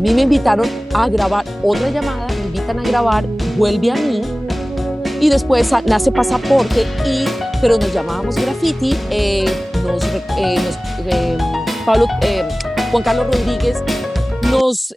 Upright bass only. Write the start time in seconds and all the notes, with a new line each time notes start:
0.08 F#1
0.63 C#2
0.90 C#2
1.46 A#1
1.60 F#1
1.73 E1
2.01 F#1
2.29 E1
2.70 E1
2.84 G#1
3.12 B1
3.40 B1
3.67 E2
4.22 E1
4.50 F#1
4.78 A#1
5.05 C#2
5.33 C#2
5.88 A#1
6.01 F#1
6.29 E1
6.43 E1
6.71 F#1
6.98 A#1
7.54 A#1
7.68 F#1
8.09 F#1
8.23 G#1
8.36 A#1
8.64 E1
8.91 F#1
9.19 F#1
9.74 A#1
9.88 A#1
10.29 C#2
10.43 A#1
10.56 G#1
10.84 F#1
11.12 E1
11.39 G#1
11.94 G#1
12.09 E1
12.50 E1
12.64 F#1
12.78 G#1
13.06 E1
13.33 F#1
13.60 F#1
14.16 A#1
14.29 A#1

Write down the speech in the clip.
mí me invitaron a grabar otra llamada, me invitan a grabar, vuelve a mí, y después nace pasaporte y pero nos llamábamos graffiti eh, nos, eh, nos em, Pablo Juan Carlos Rodríguez nos,